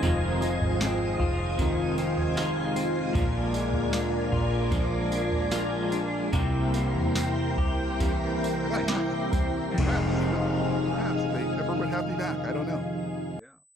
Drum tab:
CC |----------------|----------------|----------------|x---------------|
TB |x-x-x---x-x-x-x-|x-x-x---x-x-x-x-|x-x-x---x-x-x-x-|----------------|
SD |----o-------o---|----o-------o---|----o-------o---|----------------|
FT |o--o--o-o--o----|o--o--o-o--o----|o--o--o-o-----o-|----------------|
BD |------o-o-------|o-------o-------|------o-o-----o-|o---------------|